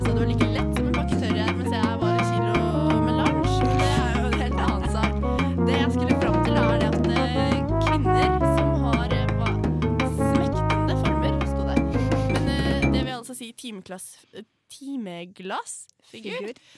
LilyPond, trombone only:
\new Staff \with { instrumentName = "Trombone" } { \time 4/4 \key fis \dorian \tempo 4 = 169 ais4 gis4 r2 | r4 cis'8 eis'2 dis'8~ | dis'4. fis'2 r8 | r8 fis4 gis4 b8 cis'8 ais8~ |
ais8 b8 cis'8 dis'8 d'4. r8 | \key cis \minor bis8 cis'4 e'8 dis'8 fis'4 e'8~ | e'8 cis'8 gis2 r4 | bis8 cis'4 dis'4 bis8 dis'4 |
cis'4. bis2 r8 | cis'8 r2. r8 | }